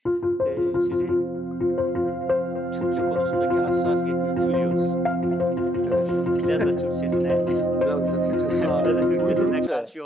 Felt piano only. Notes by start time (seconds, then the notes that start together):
0.05 F4
0.23 F4
0.40 C5
0.57 F4
0.74 F4
0.92 F4
1.09 F4
1.60 F4
1.78 C5
1.95 F4
2.29 C5
2.81 F4
2.98 F4
3.16 C5
3.33 F4
3.50 F4
3.67 F4
3.85 F4
4.36 F4
4.54 C5
4.71 F4
5.05 F5
5.23 F4
5.40 C5
5.57 F4
5.74 F4
5.91 C5
6.09 F4
6.26 F4
6.43 F4
6.60 F4
7.12 F4
7.29 C5
7.47 F4
7.81 C5
8.33 F4
8.50 F4
8.67 C5
8.85 F4
9.02 F4
9.19 F4
9.36 F4